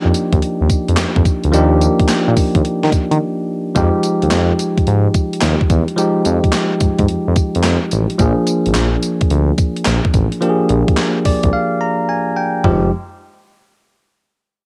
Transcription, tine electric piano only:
Already playing: F3 A#3 D4 D#4 G4
1.52 F3 A#3 D4 D#4 G4
3.75 F3 G#3 D#4 G4
5.96 F3 G#3 D#4 G4
8.19 F3 A#3 D4 G#4
10.41 F3 A#3 D4 G4
10.50 G#4
11.26 D5
11.53 F5
11.81 A#5
12.09 G#5
12.36 G5
12.64 F3 G#3 D#4 G4

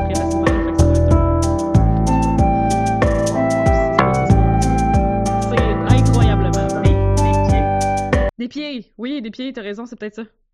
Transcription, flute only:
Already playing: G5
2.07 A5
2.38 G5
3.03 D5
3.34 E5
3.98 F#5
4.30 G5
7.17 A5
7.49 G5
8.13 D5

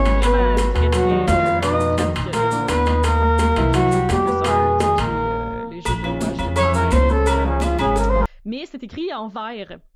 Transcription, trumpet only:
Already playing: C#5
0.23 B4
0.93 F#4
1.27 F5
1.62 D#5
2.34 A#4
2.69 B4
3.04 A#4
3.75 F#4
4.11 G4
4.47 G#4
4.82 G#4
5.00 A#4
6.57 C#5
6.75 A#4
6.93 C5
7.11 A4
7.29 A#4
7.46 C#4
7.63 F4
7.80 G#4
7.98 A#4
8.10 C5
8.22 A#4

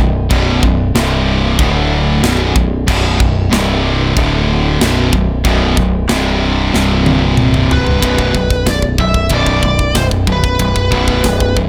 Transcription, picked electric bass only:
0.00 B0
0.31 B0
0.63 B0
0.95 C1
1.59 D1
2.23 B0
2.56 B0
2.89 B0
3.20 B0
3.51 C1
4.17 D1
4.81 B0
5.13 B0
5.45 B0
5.78 B0
6.09 C1
6.74 C1
8.03 B0
8.35 B0
8.67 B0
8.99 B0
9.31 B0
9.63 B0
9.96 B0
10.27 B0
10.60 B0
10.92 B0
11.24 B0
11.57 B0

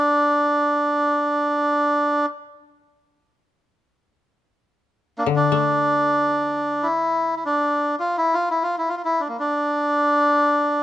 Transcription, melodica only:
Already playing: D4
5.18 A#3 D4
5.36 D4
6.83 E4
7.36 E4
7.45 D4
7.99 F4
8.18 E4
8.34 F4
8.51 E4
8.63 F4
8.78 E4
8.89 F4
8.97 F4
9.05 E4
9.20 D4
9.28 A#3
9.39 D4

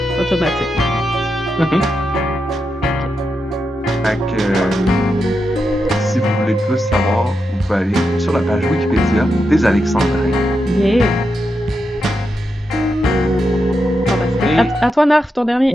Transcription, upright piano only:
0.09 D#4 F4 B4
0.44 D#4 F4 C#5
0.78 F4 G4 C#5
1.13 F4 G4 C#5
1.46 F4 G4 D#5
1.80 F4 G4 C#5
2.14 F4 G4 C#5
2.48 F4 G4 C#5
2.82 F4 G4 C#5
3.17 F4 G4 C#5
3.50 F4 G4 C#5
3.85 F4 G4 C#5
4.19 F4 G4 C#5 A#5
4.55 F4 G4 C#5 D#5

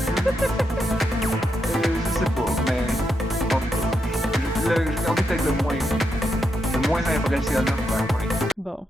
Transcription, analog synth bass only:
0.07 A1
0.28 A1
0.39 A1
0.49 A1
0.70 A1
0.80 A#1
0.91 A1
1.11 A1
1.22 A1
1.32 A2
1.53 A1
1.64 A1
1.74 A2
1.95 A1
2.05 A1
2.16 A1
2.36 A#1
2.47 D2
2.57 D2
2.78 G1
2.89 G1
2.99 G1
3.20 A1
3.30 A1
3.41 A1
3.62 A1
3.72 A1
3.82 A1
4.03 A1
4.14 A#1
4.24 A1
4.45 A1
4.55 A1
4.66 A2
4.87 A1
4.97 A1
5.07 A2
5.28 A1
5.39 A1
5.49 A1
5.70 A#1
5.80 D2
5.91 D2
6.11 G1
6.22 G1
6.32 G1
6.53 A1
6.64 A1
6.74 A1
6.95 A1
7.05 A1
7.16 A1
7.36 A1
7.47 A#1
7.57 A1
7.78 A1
7.89 A1
7.99 A2
8.20 A1
8.30 A1
8.41 A2

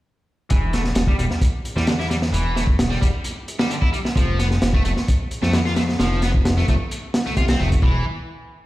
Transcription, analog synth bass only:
0.51 E1
0.96 E1
1.19 E1
1.76 E2
2.33 E1
2.79 E1
3.02 E1
4.16 F1
4.62 F1
4.85 F1
5.43 F2
5.99 F1
6.45 F1
6.68 F1
7.26 C2
7.37 C2
7.60 F1
7.82 E1

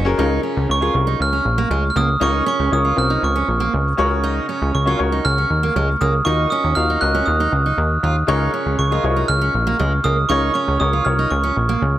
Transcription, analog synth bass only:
Already playing: F#1
0.19 C#2
0.57 C#2
0.69 C#2
0.95 C2
1.20 C#2
1.45 A#1
1.70 C#2
1.96 C#2
2.21 C#2
2.60 C#2
2.72 C#2
2.97 C2
3.23 C#2
3.48 A#1
3.74 C#2
3.99 C#2
4.62 C#2
4.75 C#2
5.00 C#2
5.25 C#2
5.50 D#2
5.76 C#2
6.01 C#2
6.26 D#2
6.64 D#2
6.77 D#2
7.02 C#2
7.28 D#2
7.52 C#2
7.78 D#2
8.03 D#2
8.28 C#2
8.66 C#2
8.79 C#2
9.04 C2
9.29 C#2
9.55 A#1
9.80 C#2
10.05 C#2
10.30 C#2
10.68 C#2
10.81 C#2
11.06 C2
11.31 C#2
11.57 A#1
11.82 C#2

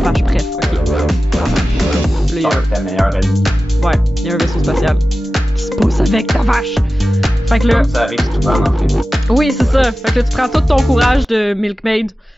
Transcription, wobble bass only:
Already playing: D#1
0.15 D#1
0.62 D2
0.86 D2
1.33 D2
1.46 D#1
1.81 D2
2.04 G1
4.40 G1
4.64 G1
5.82 G1
8.18 G1
8.42 G1
8.66 G1
9.60 D2

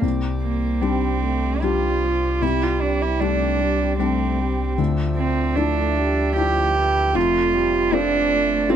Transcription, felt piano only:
0.01 C2
0.82 G3 D4 G4
1.62 G3 D4 G4
2.42 C2
3.21 G3 D4 G4
3.99 G3 D4 G4
4.78 D2
5.56 F3 D4 E4
6.36 F3 D4 E4
7.15 F2
7.92 A3 C4 F4
8.69 A3 C4 F4

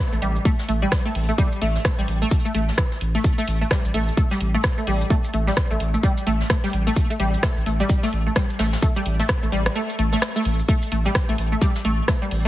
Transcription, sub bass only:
0.13 A1
0.22 A1
0.69 A1
1.15 A1
1.62 A1
1.99 A1
2.08 A1
2.55 A1
3.01 A1
3.48 A1
3.85 A1
3.94 A1
4.41 A1
4.87 A1
5.34 A1
5.71 A1
5.80 A1
6.27 A1
6.73 A1
7.20 A1
7.57 A1
7.66 A1
8.13 A1
8.59 A1
9.06 A1
9.43 A1
9.52 A1
9.99 A1
10.45 A1
10.92 A1
11.29 A1
11.38 A1
11.85 A1
12.31 A1

